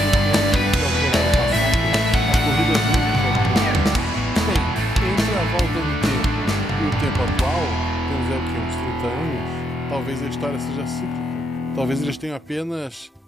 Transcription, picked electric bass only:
Already playing: G1
0.13 G1
0.34 G1
0.54 G1
0.73 E1
1.14 E1
1.34 B1
1.55 A1
1.74 A1
1.94 A1
2.34 A1
2.54 A1
2.75 A1
2.94 A1
3.15 G1
3.36 G1
3.57 G1
3.76 D2
3.95 E1
4.16 A1
4.36 E1
4.56 E1
4.77 A1
4.97 A1
5.18 A1
5.38 A1
5.59 A1
5.81 D2
6.02 A1
6.25 A1
6.47 G1
6.69 G1
6.92 G1
7.15 G1
7.39 E1

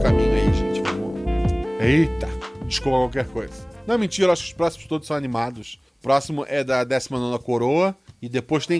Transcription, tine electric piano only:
Already playing: G4 B4 D5 E5
0.04 G3 B3
0.09 D4 F4
0.13 C4 A4
3.16 G3 A3
3.21 C4 E4
3.25 A4

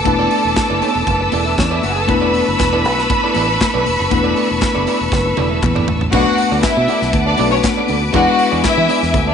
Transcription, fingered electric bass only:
0.06 E1
0.45 E1
0.70 F#1
0.95 E1
1.07 F#1
1.33 E1
1.58 E2
1.84 F#1
2.09 E1
2.48 F#1
2.60 E1
2.85 B1
3.36 A1
3.75 B1
3.87 E1
4.00 F#1
4.12 E1
4.51 E1
4.76 F#1
5.01 E1
5.12 F#1
5.38 E1
5.63 E2
5.88 A1
6.13 B1
6.52 D2
6.77 B2
7.02 B1
7.13 D2
7.39 B1
7.90 D2
8.14 E2
8.53 E2
8.77 E3
9.03 E2
9.14 D2

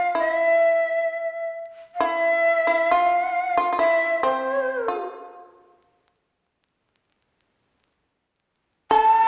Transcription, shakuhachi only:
Already playing: F5
0.19 E5
1.95 F5
2.05 E5
2.91 F5
3.77 E5
4.23 C5
8.91 G#5
9.02 A5

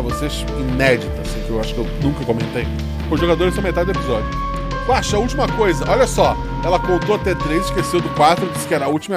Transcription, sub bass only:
Already playing: A1
1.25 D1
2.62 D2
3.17 A#1
4.33 F1
5.10 F1
5.86 F1
7.40 F1

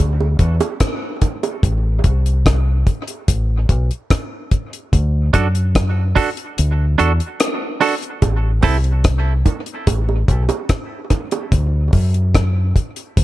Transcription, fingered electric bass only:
0.00 D2
0.40 E2
1.64 A1
2.05 C2
3.29 A1
3.70 B1
4.93 D2
5.35 F#2
6.59 D2
7.00 E2
8.23 A1
8.64 C2
9.88 A1
10.29 B1
11.53 D2
11.94 F#2
13.18 D2

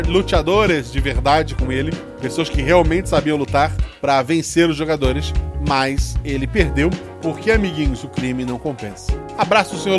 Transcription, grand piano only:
Already playing: G#2 D#3 B3 C#4 F#4 A#4 C#5
0.03 G#2 D#3 B3 C#4 F#4 A#4
1.59 G#2 D#3 B3 C#4 F#4 A#4
2.20 G#2 D#3 B3 C#4 F#4 A#4
2.52 G#2 D#3 B3 C#4 F#4 A4
2.62 A#4
5.03 D#3 C#4 F#4 G#4 F5
6.59 D#3 C#4 F4 F#4 A#4
7.21 D#3 C#4 F4 F#4 G#4
7.53 D#3 C#4 F#4 G4 F5
7.63 G#4
8.47 A#5
8.78 F#5
9.09 D#3 C#4 F4 F#4 G#4 G#5
9.42 F#5
9.59 F5
9.70 G#2 D#3 B3 C#4 F#4 A#4 C#5

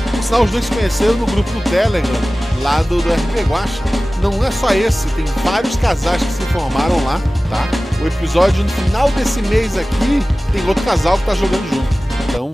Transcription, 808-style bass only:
Already playing: G1
0.81 G1
1.28 A#1
1.85 A#1
2.42 G#1
2.61 A#1
2.78 F1
3.85 F1
4.89 F1
5.74 D#1
5.83 G1
6.88 G1
7.35 A#1
7.92 A#1
8.49 C#2
8.87 F1
9.92 F1
10.96 F1
11.82 D#1
11.91 G1

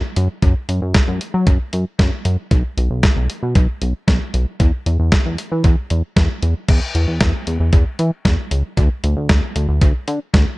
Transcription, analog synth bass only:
0.17 F#2
0.43 F#2
0.69 F#2
0.82 F#2
1.08 F#2
1.34 F#3
1.47 F#2
1.73 F#2
1.99 F#2
2.25 F#2
2.51 B1
2.77 B1
2.90 B1
3.16 B1
3.43 B2
3.56 B1
3.82 B1
4.08 B1
4.34 B1
4.60 E2
4.86 E2
4.99 E2
5.26 E2
5.52 E3
5.64 E2
5.91 E2
6.16 E2
6.43 E2
6.69 E2
6.95 E2
7.08 E2
7.21 E2
7.47 E2
7.60 E2
7.73 E2
7.99 E3
8.25 E2
8.51 C#2
8.77 D2
9.04 D2
9.17 D2
9.30 D2
9.56 D2
9.69 D2
9.82 D2
10.08 D3
10.34 D2

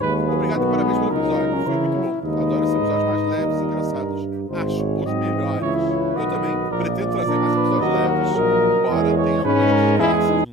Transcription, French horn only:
0.56 B3
1.10 D#4
1.53 C#4
1.66 E4
2.23 D#4
5.05 C4
5.61 E4
6.17 F#4
7.27 D4
7.82 F#4
8.37 A#4
9.45 C#4
10.00 E4
10.27 D#4

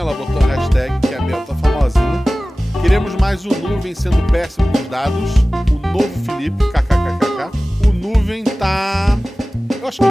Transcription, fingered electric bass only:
0.28 C2
0.41 F1
0.89 C2
1.20 F2
1.51 D#2
1.96 C2
2.58 A1
2.75 G1
2.88 F1
3.19 C2
3.68 A1
3.99 C2
4.12 F2
4.44 muted fingered electric bass stroke
4.59 F2
5.05 F2
5.22 A1
5.36 A#1
5.84 F2
5.99 muted fingered electric bass stroke
6.16 A#2
6.46 G2
6.91 F2
7.54 D2
7.70 G#1
7.84 A#1
8.15 F2
8.63 D2
8.94 F2
9.08 A#2
9.39 muted fingered electric bass stroke
9.54 A#2
10.00 A#2

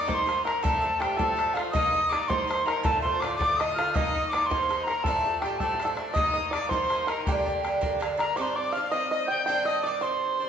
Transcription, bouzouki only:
0.08 G2 D#3 A#3 D#4
0.26 G2 D#3 A#3 D#4
0.44 D#3 A#3 D#4
0.63 A2 F3 A3 D4
0.82 F3 A3 D4
1.00 A2 F3 A3
1.04 D4
1.19 A2 F3 A3 D4
1.37 A2 F3 A3 D4
1.55 F3 A3 D4
1.73 G2 D#3 A#3 D#4
1.92 D#3 A#3 D#4
2.10 G2 D#3 A#3 D#4
2.28 G2 D#3 A#3 D#4
2.47 G2 D#3 A#3 D#4
2.66 D#3 A#3 D#4
2.83 A2 D3 A3 F4
3.02 D3 A3 F4
3.20 A2 D3 A3 F4
3.38 A2 D3 A3 F4
3.58 A2 D3 A3 F4
3.76 D3 A3 F4
3.94 G2 D#3 A#3 D#4
4.15 D#3 A#3 D#4
4.31 G2 D#3 A#3 D#4
4.50 G2 D#3 A#3 D#4
4.69 G2 D#3 A#3 D#4
4.87 D#3 A#3 D#4
5.06 A2 F3 A3 D4
5.25 F3 A3 D4
5.42 A2 F3 A3 D4
5.61 A2 F3 A3 D4
5.79 A2 F3 A3 D4
5.97 F3 A3 D4
6.15 G2 D#3 A#3 D#4
6.34 D#3 A#3 D#4
6.53 G2 D#3 A#3 D#4
6.71 G2 D#3 A#3 D#4
6.90 G2 D#3 A#3 D#4
7.08 D#3 A#3 D#4
7.27 G2 D3 A#3 D4
7.46 D3 A#3 D4
7.63 G2 D3 A#3 D4
7.81 G2 D3 A#3 D4
8.00 G2 D3 A#3 D4
8.17 D3 A#3 D4
8.37 G2 D#3 C4 D4
8.74 G2 D#3 C4 D4
8.91 G2 D#3 C4 D4
9.29 D#3 C4 D4
9.47 G2 D#3 C4 D4
9.84 G2 D#3 C4 D4
10.01 G2 D#3 C4 D4
10.40 D#3 C4 D4

